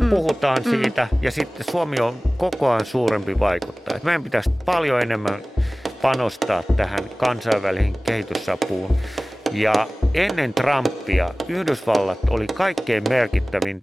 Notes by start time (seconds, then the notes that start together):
0.01 davul low
0.16 davul high
0.29 davul high
0.42 davul high
0.56 davul high
0.72 davul high
0.84 davul high
0.99 davul high
1.12 davul low
1.27 davul high
1.40 davul high
1.55 davul high
1.68 davul high
1.83 davul high
1.97 davul high
2.12 davul high
2.25 davul low
2.40 davul high
2.53 davul high
2.66 davul high
2.80 davul high
2.94 davul high
3.08 davul high
3.23 davul high
3.35 davul low
3.49 davul high
3.62 davul high
3.77 davul high
3.90 davul high
4.05 davul high
4.33 davul high
4.46 davul low
4.60 davul high
4.73 davul high
4.88 davul high
5.01 davul high
5.15 davul high
5.28 davul high
5.44 davul high
5.57 davul low
5.72 davul high
5.85 davul high
6.00 davul high
6.14 davul high
6.29 davul high
6.42 davul high
6.56 davul high
6.69 davul low
6.84 davul high
6.98 davul high
7.11 davul high
7.25 davul high
7.39 davul high
7.52 davul high
7.66 davul high
7.80 davul low
7.94 davul high
8.08 davul high
8.22 davul high
8.35 davul high
8.49 davul high
8.62 davul high
8.90 davul low
9.04 davul high
9.18 davul high
9.32 davul high
9.46 davul high
9.61 davul high
9.74 davul high
9.90 davul high
10.03 davul low
10.16 davul high
10.29 davul high
10.57 davul high
10.73 davul high
10.85 davul high
11.01 davul high
11.13 davul low
11.28 davul high
11.40 davul high
11.55 davul high
11.68 davul high
11.82 davul high
11.95 davul high
12.23 davul low
12.37 davul high
12.49 davul high
12.65 davul high
12.78 davul high
12.93 davul high
13.06 davul high
13.21 davul high
13.33 davul low
13.48 davul high